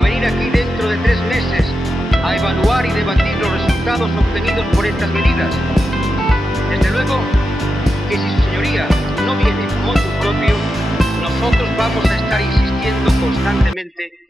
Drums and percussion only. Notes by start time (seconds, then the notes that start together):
0.03 kick
0.29 closed hi-hat
0.54 kick, snare
0.81 closed hi-hat
1.07 kick
1.33 closed hi-hat
1.59 kick, snare
1.85 closed hi-hat
2.12 kick
2.38 closed hi-hat
2.64 kick, snare, tambourine
2.90 closed hi-hat
3.16 kick
3.43 snare, closed hi-hat
3.69 kick, snare, tambourine
3.95 closed hi-hat
4.21 kick
4.47 closed hi-hat
4.73 kick, snare, tambourine
4.99 closed hi-hat
5.25 kick
5.51 closed hi-hat
5.77 kick, snare, tambourine
6.03 closed hi-hat
6.29 kick
6.55 closed hi-hat
6.81 kick, snare, tambourine
7.07 closed hi-hat
7.34 kick
7.60 closed hi-hat
7.86 kick, snare, tambourine
8.12 closed hi-hat
8.38 kick
8.65 closed hi-hat
8.90 kick, snare, tambourine
9.17 closed hi-hat
9.43 kick
9.69 closed hi-hat
9.96 kick, snare, tambourine
10.21 closed hi-hat
10.48 kick, crash
10.74 open hi-hat
11.00 kick, snare, tambourine
11.26 open hi-hat
11.53 kick
11.79 open hi-hat
12.05 kick, snare, tambourine
12.31 open hi-hat
12.57 kick
12.82 open hi-hat
13.08 kick, snare, tambourine
13.34 open hi-hat
13.61 kick